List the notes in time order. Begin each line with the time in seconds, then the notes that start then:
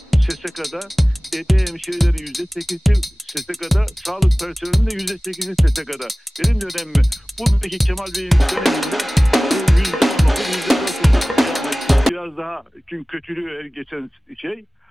0.13 kick, closed hi-hat
0.22 tambourine
0.30 closed hi-hat, tambourine
0.47 closed hi-hat
0.56 tambourine
0.64 closed hi-hat, tambourine
0.81 closed hi-hat
0.90 tambourine
0.98 kick, closed hi-hat, tambourine
1.16 closed hi-hat
1.24 tambourine
1.33 closed hi-hat, tambourine
1.50 kick, closed hi-hat
1.58 tambourine
1.67 closed hi-hat, tambourine
1.84 closed hi-hat
1.92 tambourine
2.01 kick, closed hi-hat, tambourine
2.18 closed hi-hat
2.26 tambourine
2.35 closed hi-hat, tambourine
2.52 closed hi-hat
2.61 tambourine
2.69 closed hi-hat, tambourine
2.86 kick, closed hi-hat
2.95 tambourine
3.03 closed hi-hat, tambourine
3.20 closed hi-hat
3.29 tambourine
3.37 closed hi-hat, tambourine
3.54 closed hi-hat
3.63 tambourine
3.71 kick, closed hi-hat, tambourine
3.88 closed hi-hat
3.97 tambourine
4.05 closed hi-hat, tambourine
4.22 kick, closed hi-hat
4.31 tambourine
4.39 closed hi-hat, tambourine
4.56 closed hi-hat
4.65 tambourine
4.73 kick, closed hi-hat, tambourine
4.90 closed hi-hat
4.99 tambourine
5.07 closed hi-hat, tambourine
5.24 closed hi-hat
5.33 tambourine
5.41 closed hi-hat, tambourine
5.58 kick, closed hi-hat
5.67 tambourine
5.76 closed hi-hat, tambourine
5.93 closed hi-hat
6.02 tambourine
6.10 closed hi-hat, tambourine
6.27 closed hi-hat
6.36 tambourine
6.44 kick, closed hi-hat, tambourine
6.61 closed hi-hat
6.70 tambourine
6.78 closed hi-hat, tambourine
6.95 kick, closed hi-hat
7.04 tambourine
7.12 closed hi-hat, tambourine
7.29 closed hi-hat
7.38 tambourine
7.46 kick, closed hi-hat, tambourine
7.63 closed hi-hat
7.72 tambourine
7.80 kick, closed hi-hat, tambourine
7.97 closed hi-hat
8.06 tambourine
8.15 closed hi-hat, tambourine
8.31 kick, closed hi-hat, ride
8.40 snare, tambourine
8.49 closed hi-hat, ride, tambourine
8.57 cross-stick
8.66 snare, closed hi-hat, ride
8.74 snare, closed hi-hat, tambourine
8.82 cross-stick, closed hi-hat, ride, tambourine
8.92 snare, closed hi-hat
8.99 closed hi-hat, ride
9.08 tambourine
9.17 kick, closed hi-hat, ride, tambourine
9.25 closed hi-hat
9.33 snare, closed hi-hat, ride
9.43 snare
9.50 snare, open hi-hat, ride, tambourine
9.60 closed hi-hat
9.68 kick, closed hi-hat, ride
9.77 tambourine
9.85 closed hi-hat, ride, tambourine
9.94 cross-stick
10.02 snare, closed hi-hat, ride
10.11 closed hi-hat, tambourine
10.19 kick, closed hi-hat, ride, tambourine
10.28 snare, closed hi-hat
10.36 closed hi-hat, open hi-hat
10.45 ride, tambourine
10.53 closed hi-hat, ride, tambourine
10.62 closed hi-hat
10.70 snare, closed hi-hat, ride
10.87 open hi-hat, ride, tambourine
10.96 closed hi-hat
11.04 kick, closed hi-hat, ride
11.13 snare, tambourine
11.21 closed hi-hat, ride, tambourine
11.30 cross-stick
11.38 snare, closed hi-hat, ride
11.47 snare, closed hi-hat, tambourine
11.55 cross-stick, closed hi-hat, ride, tambourine
11.64 snare, closed hi-hat
11.72 closed hi-hat, ride
11.81 tambourine
11.89 kick, snare, closed hi-hat, ride, tambourine
11.98 snare, closed hi-hat